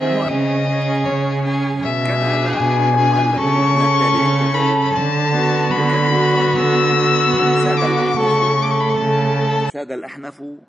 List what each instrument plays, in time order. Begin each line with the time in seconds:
Already playing: cello D#3, viola C4, violin G#4 E5
0.28 cello C#3, viola C#4, violin G#4 D#5
0.67 viola C#4, violin G#4
1.05 cello C#3, violin C#5
1.44 viola C#4, violin G#4
1.82 cello B2, violin E5
2.18 viola D4, violin G#4
2.56 cello B2, violin G#5
2.95 viola D4, violin G#4
3.38 cello C#3, viola C#4, violin A4 C#6
3.77 viola C#4, violin A4
4.17 cello C#3
4.54 viola C#4, violin A4 B5
4.93 cello D3, violin A5
5.32 viola B3, violin F#4
5.71 cello D3, violin B5
6.13 viola B3, violin F#4
6.56 cello D3, violin E6
6.96 viola B3, violin F#4
7.35 cello D3
7.77 viola B3, violin F#4 D6
8.17 cello C#3, viola A3, violin A4 C#6
8.58 viola A3, violin A4
8.62 violin D6
8.71 violin C#6
8.80 violin B5
8.90 violin C#6
8.97 cello C#3, violin A5
9.38 viola A3, violin A4